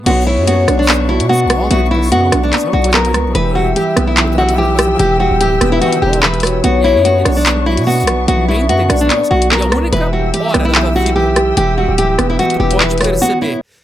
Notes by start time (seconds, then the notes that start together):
0.06 B1 B3 D4 F#4 C#5 C#6, closed hi-hat, crash
0.27 E4 C#5
0.38 F#2
0.47 B3 F#4, closed hi-hat
0.68 B1 D4, cross-stick, closed hi-hat
0.79 D4
0.88 B3, clap, closed hi-hat
1.09 E4 F#4
1.20 B2, closed hi-hat
1.29 B3 F#4
1.45 B1
1.50 B4, cross-stick, closed hi-hat
1.70 B1 B3 F#4 E5, closed hi-hat
1.91 E4
2.12 F#2 B3 F#4, closed hi-hat
2.32 B1 D4 D5, cross-stick, closed hi-hat
2.43 D4
2.53 B3, clap, closed hi-hat
2.73 B1 F#4
2.84 closed hi-hat
2.94 B3 A#4, clap
3.05 closed hi-hat
3.14 C#2 B4, cross-stick, closed hi-hat
3.25 B1
3.35 E1 E3 G4 B4 E5 G5 E6, closed hi-hat
3.55 G3 F#4
3.76 E3 G4, closed hi-hat
3.96 B1 B3, cross-stick, closed hi-hat
4.07 E4
4.17 E3, clap, closed hi-hat
4.38 E4 F#4
4.49 closed hi-hat
4.58 E3 G4
4.79 G4, cross-stick, closed hi-hat
4.99 E1 E3 G4 G5, closed hi-hat
5.20 G3 F#4
5.31 D1
5.40 E3 G4, closed hi-hat
5.61 E1 B3 B4, cross-stick, closed hi-hat
5.72 E4
5.81 E3 F#4, closed hi-hat
5.93 closed hi-hat
6.02 E1 E4 G4
6.13 closed hi-hat
6.23 E3 B4, clap
6.34 closed hi-hat
6.40 F#4 C#5, cross-stick, closed hi-hat, open hi-hat
6.47 closed hi-hat
6.64 B1 B3 D4 F#4 C#5 C#6, closed hi-hat
6.84 E4 C#5
6.95 F#2
7.04 B3 F#4, closed hi-hat
7.25 B1 D4, cross-stick, closed hi-hat
7.36 D4
7.46 B3, clap, closed hi-hat
7.66 E4 F#4
7.77 B2, closed hi-hat
7.87 B3 F#4
8.03 B1
8.07 B4, cross-stick, closed hi-hat
8.28 B1 B3 F#4 E5, closed hi-hat
8.48 E4
8.69 F#2 B3 F#4, closed hi-hat
8.90 B1 D4 D5, cross-stick, closed hi-hat
9.01 D4
9.10 B3, clap, closed hi-hat
9.31 B1 F#4
9.42 closed hi-hat
9.51 B3 A#4, clap
9.62 closed hi-hat
9.72 C#2 B4, cross-stick, closed hi-hat
9.83 B1
9.92 E1 E3 G4 B4 E5 G5 E6, closed hi-hat
10.13 G3 F#4
10.33 E3 G4, closed hi-hat
10.54 B1 B3, cross-stick, closed hi-hat
10.65 E4
10.74 E3, clap, closed hi-hat
10.95 E4 F#4
11.06 closed hi-hat
11.16 E3 G4
11.36 G4, cross-stick, closed hi-hat
11.57 E1 E3 G4 G5, closed hi-hat
11.78 G3 F#4
11.88 D1
11.98 E3 G4, closed hi-hat
12.18 E1 B3 B4, cross-stick, closed hi-hat
12.30 E4
12.39 E3 F#4, closed hi-hat
12.50 closed hi-hat
12.59 E1 E4 G4
12.71 closed hi-hat
12.80 E3 B4, clap
12.91 closed hi-hat
12.98 F#4 C#5, cross-stick, closed hi-hat, open hi-hat
13.04 closed hi-hat
13.21 D3 B3 F#4 C#5
13.42 E4 C#5